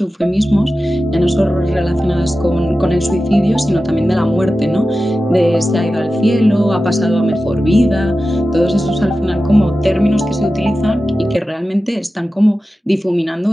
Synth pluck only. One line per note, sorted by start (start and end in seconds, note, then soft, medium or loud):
0.21 1.73 E5 loud
1.77 1.98 F5 medium
1.99 3.06 G5 loud
3.10 3.31 A5 medium
3.33 3.54 F5 medium
3.55 3.76 A5 medium
3.77 5.29 E5 loud
5.32 5.53 F5 medium
5.54 7.28 E5 medium
7.32 8.84 E5 medium
8.88 9.09 F5 medium
9.10 10.17 G5 loud
10.21 10.42 A5 medium
10.44 10.65 F5 medium
10.66 10.87 A5 medium
10.89 11.36 E5 loud